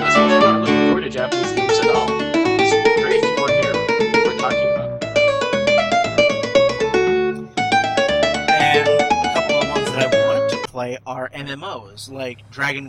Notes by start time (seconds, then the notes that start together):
Already playing: D2 D3
0.03 E5
0.15 D3 A3 D4 F#4 D5
0.29 C#5
0.40 A1 A2 D5
0.66 D3 A3 D4 F#4
0.91 D2
1.17 D4
1.32 F4
1.42 A1 F#4
1.57 G4
1.69 A4
1.82 A#4
1.93 D2 A4
2.08 F#4
2.19 D4
2.34 E4
2.44 A1 F#4
2.59 G4
2.71 A4
2.85 A#4
2.96 D2 A4
3.11 A#4
3.23 B4
3.37 C#5
3.48 A1 D5
3.62 C#5
3.74 B4
3.88 A#4
3.99 D2 A4
4.14 A#4
4.25 D2 B4
4.39 C#5
4.50 C#2 D5
4.76 B1
5.01 A1 E5
5.16 D5
5.28 C#5
5.41 B4
5.53 E1 C#5
5.67 D5
5.78 E5
5.92 F5
6.04 A1 E5
6.18 D5
6.29 A1 C#5
6.43 B4
6.55 B1 C#5
6.69 B4
6.80 C#2 A4
6.94 F#4
7.07 D2
7.57 A1 F#5
7.72 G5
7.84 E5
7.97 C#5
8.08 D2 D5
8.23 E5
8.34 F#5
8.48 G5
8.59 A1 F#5
8.74 A4
8.85 D5
8.99 F#5
9.10 E2 G#5
9.24 F#5
9.35 D2 E5
9.49 D5
9.61 C#2 E5
9.75 G#4
9.86 B1 B4
10.01 E5
10.12 A1 C#5
10.52 B4